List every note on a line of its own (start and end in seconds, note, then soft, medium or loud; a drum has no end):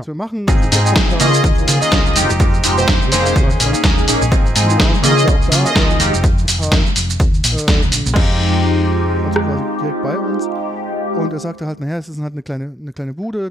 0.48 0.68 G#1 loud
0.48 0.70 F3 medium
0.48 0.62 C4 medium
0.48 0.71 C4 medium
0.48 0.62 D#4 medium
0.48 0.72 D#4 loud
0.48 0.63 F4 medium
0.48 0.63 G#4 medium
0.48 0.73 G#4 loud
0.48 kick loud
0.48 shaker soft
0.62 shaker soft
0.71 0.92 G#2 medium
0.71 0.85 F3 medium
0.71 1.17 C4 medium
0.71 0.86 C4 medium
0.71 1.18 D#4 medium
0.71 0.85 D#4 medium
0.71 1.18 F4 medium
0.71 1.18 G#4 medium
0.71 0.84 G#4 medium
0.71 open hi-hat loud
0.71 shaker medium
0.85 0.95 C4 medium
0.85 0.95 D#4 medium
0.85 0.96 G#4 medium
0.85 shaker soft
0.96 1.07 G#1 medium
0.96 1.09 F3 medium
0.96 1.10 C4 medium
0.96 1.09 D#4 medium
0.96 1.08 G#4 loud
0.96 kick loud
0.96 snare loud
0.96 shaker soft
1.09 1.20 C4 soft
1.09 1.20 D#4 medium
1.09 1.20 G#4 medium
1.09 shaker soft
1.19 1.40 C#3 medium
1.19 1.33 F3 medium
1.19 1.89 A#3 medium
1.19 1.34 A#3 medium
1.19 1.90 C#4 medium
1.19 1.90 F4 medium
1.19 1.33 F4 medium
1.19 1.90 G#4 loud
1.19 1.32 G#4 medium
1.19 1.42 D#5 loud
1.19 open hi-hat medium
1.19 shaker medium
1.33 1.67 A#3 soft
1.33 1.68 F4 medium
1.33 1.68 G#4 medium
1.33 shaker soft
1.44 1.64 C#2 medium
1.44 kick loud
1.44 shaker soft
1.58 shaker soft
1.67 1.79 C#3 medium
1.67 1.81 F3 medium
1.67 1.82 A#3 medium
1.67 1.81 F4 medium
1.67 1.80 G#4 medium
1.67 open hi-hat loud
1.67 shaker medium
1.81 1.91 A#3 medium
1.81 1.92 F4 medium
1.81 1.92 G#4 medium
1.81 2.16 D#5 loud
1.81 muted fingered electric bass stroke soft
1.81 shaker soft
1.92 2.18 C#2 loud
1.92 2.13 A#3 medium
1.92 2.14 C#4 medium
1.92 2.14 F4 medium
1.92 2.14 G#4 loud
1.92 kick loud
1.92 snare loud
1.92 shaker soft
2.06 shaker soft
2.15 2.27 F1 loud
2.15 2.29 G#3 medium
2.15 2.30 G#3 medium
2.15 2.30 C4 medium
2.15 2.30 D#4 medium
2.15 2.29 D#4 medium
2.15 2.31 F4 medium
2.15 2.31 G4 loud
2.15 2.28 G4 medium
2.15 open hi-hat medium
2.15 shaker medium
2.29 2.38 F1 loud
2.29 2.39 C4 soft
2.29 2.40 D#4 medium
2.29 2.40 G4 medium
2.29 shaker soft
2.40 2.60 F2 medium
2.40 2.63 G#3 medium
2.40 2.54 G#3 medium
2.40 2.63 C4 medium
2.40 2.55 D#4 medium
2.40 2.64 D#4 loud
2.40 2.55 F4 medium
2.40 2.55 G4 medium
2.40 2.65 G4 medium
2.40 kick loud
2.40 shaker soft
2.54 shaker soft
2.64 2.84 F1 medium
2.64 2.77 G#3 medium
2.64 3.10 G#3 medium
2.64 2.78 C4 medium
2.64 3.10 D#4 medium
2.64 2.77 D#4 medium
2.64 3.10 F4 medium
2.64 3.10 G4 medium
2.64 2.76 G4 medium
2.64 open hi-hat loud
2.64 shaker medium
2.77 2.87 C4 medium
2.77 2.88 D#4 medium
2.77 2.88 G4 medium
2.77 2.98 C5 medium
2.77 shaker soft
2.88 2.99 F2 medium
2.88 3.02 G#3 medium
2.88 3.02 C4 loud
2.88 3.02 D#4 medium
2.88 3.00 G4 loud
2.88 kick loud
2.88 snare loud
2.88 shaker soft
3.02 3.11 C4 medium
3.02 3.12 D#4 medium
3.02 3.12 G4 medium
3.02 shaker soft
3.12 3.32 F1 medium
3.12 3.25 G#3 medium
3.12 3.81 A#3 medium
3.12 3.26 C4 medium
3.12 3.82 C#4 medium
3.12 3.82 D#4 medium
3.12 3.25 D#4 medium
3.12 3.24 G4 medium
3.12 3.82 G#4 loud
3.12 3.41 C5 loud
3.12 open hi-hat loud
3.12 shaker medium
3.25 3.35 C4 medium
3.25 3.36 D#4 medium
3.25 3.36 G4 medium
3.25 shaker soft
3.36 3.56 D#2 medium
3.36 3.58 A#3 medium
3.36 3.60 C#4 medium
3.36 3.61 G#4 loud
3.36 kick loud
3.36 shaker soft
3.50 shaker soft
3.60 3.71 A#1 medium
3.60 3.73 A#3 medium
3.60 3.74 C#4 medium
3.60 3.72 G#4 medium
3.60 open hi-hat loud
3.60 shaker medium
3.73 3.83 C#4 medium
3.73 3.84 G#4 medium
3.73 shaker soft
3.84 4.08 D#2 loud
3.84 4.06 A#3 medium
3.84 4.05 A#3 medium
3.84 4.06 C#4 medium
3.84 4.07 C#4 loud
3.84 4.06 D#4 medium
3.84 4.06 G#4 loud
3.84 4.08 G#4 loud
3.84 kick loud
3.84 snare loud
3.84 shaker soft
3.98 shaker soft
4.07 4.19 A#1 loud
4.07 4.21 A#3 medium
4.07 4.22 A#3 medium
4.07 4.23 C#4 medium
4.07 4.22 C#4 medium
4.07 4.23 D#4 medium
4.07 4.23 G#4 loud
4.07 4.20 G#4 medium
4.07 open hi-hat loud
4.07 shaker medium
4.21 4.30 A#1 loud
4.21 4.32 C#4 soft
4.21 4.32 G#4 medium
4.21 shaker soft
4.31 4.54 F3 medium
4.31 4.46 C4 medium
4.31 4.55 C4 loud
4.31 4.46 D#4 medium
4.31 4.55 D#4 medium
4.31 4.46 F4 medium
4.31 4.46 G#4 medium
4.31 4.56 G#4 medium
4.31 kick loud
4.31 shaker soft
4.46 shaker soft
4.55 4.76 G#2 medium
4.55 4.69 F3 medium
4.55 5.01 C4 medium
4.55 4.70 C4 medium
4.55 5.01 D#4 medium
4.55 4.69 D#4 medium
4.55 5.01 F4 medium
4.55 5.02 G#4 medium
4.55 4.67 G#4 medium
4.55 open hi-hat loud
4.55 shaker medium
4.69 4.79 C4 medium
4.69 4.79 D#4 medium
4.69 4.80 G#4 medium
4.69 shaker soft
4.79 4.91 G#1 medium
4.79 4.93 F3 medium
4.79 4.94 C4 loud
4.79 4.93 D#4 loud
4.79 4.92 G#4 medium
4.79 kick loud
4.79 snare loud
4.79 shaker soft
4.93 5.04 C4 soft
4.93 5.04 D#4 medium
4.93 5.04 G#4 medium
4.93 shaker soft
5.02 5.23 C#3 medium
5.02 5.17 F3 medium
5.02 5.73 A#3 medium
5.02 5.18 A#3 medium
5.02 5.73 C#4 medium
5.02 5.73 F4 medium
5.02 5.17 F4 medium
5.02 5.74 G#4 loud
5.02 5.15 G#4 medium
5.02 5.25 D#5 loud
5.02 open hi-hat loud
5.02 shaker medium
5.17 5.51 A#3 medium
5.17 5.52 F4 medium
5.17 5.52 G#4 medium
5.17 shaker soft
5.28 5.48 C#2 medium
5.28 kick loud
5.28 shaker soft
5.42 shaker soft
5.51 5.63 C#3 medium
5.51 5.65 F3 medium
5.51 5.66 A#3 medium
5.51 5.65 F4 medium
5.51 5.64 G#4 medium
5.51 open hi-hat loud
5.51 shaker medium
5.65 5.74 A#3 soft
5.65 5.75 F4 medium
5.65 5.76 G#4 medium
5.65 6.00 D#5 medium
5.65 muted fingered electric bass stroke soft
5.65 shaker soft
5.75 6.01 C#2 loud
5.75 5.99 F3 loud
5.75 5.97 A#3 medium
5.75 6.00 A#3 medium
5.75 5.97 C#4 medium
5.75 5.97 F4 medium
5.75 6.00 F4 loud
5.75 5.98 G#4 loud
5.75 6.00 G#4 loud
5.75 kick loud
5.75 snare loud
5.75 shaker soft
5.90 shaker soft
5.99 6.11 F1 loud
5.99 6.13 G#3 medium
5.99 6.14 G#3 medium
5.99 6.14 C4 medium
5.99 6.14 D#4 medium
5.99 6.13 D#4 medium
5.99 6.14 F4 medium
5.99 6.14 G4 loud
5.99 6.12 G4 medium
5.99 open hi-hat loud
5.99 shaker medium
6.13 6.22 F1 loud
6.13 6.25 C4 medium
6.13 6.24 D#4 medium
6.13 6.24 G4 medium
6.13 shaker soft
6.24 kick loud
6.24 shaker soft
6.38 shaker soft
6.48 6.68 F1 medium
6.48 open hi-hat loud
6.48 shaker medium
6.62 shaker soft
6.72 6.83 F2 medium
6.72 kick loud
6.72 snare loud
6.72 shaker soft
6.86 shaker soft
6.96 7.16 F1 medium
6.96 open hi-hat medium
6.96 shaker medium
7.10 shaker soft
7.20 7.40 D#2 medium
7.20 kick loud
7.20 shaker soft
7.34 shaker soft
7.44 7.55 A#1 medium
7.44 open hi-hat loud
7.44 shaker medium
7.58 muted fingered electric bass stroke soft
7.58 shaker soft
7.68 7.92 D#2 loud
7.68 kick loud
7.68 snare loud
7.68 shaker soft
7.82 shaker soft
7.92 8.03 A#1 loud
7.92 open hi-hat loud
7.92 shaker medium
8.06 8.14 A#1 loud
8.06 shaker soft
8.14 9.56 F2 medium
8.14 11.64 G#3 medium
8.14 11.25 G#3 medium
8.14 11.67 C4 medium
8.14 11.26 D#4 medium
8.14 11.27 F4 medium
8.14 11.28 G4 loud
8.14 kick loud
8.14 crash medium
8.20 11.70 D#4 loud
8.20 11.72 G4 medium
9.36 cross-stick medium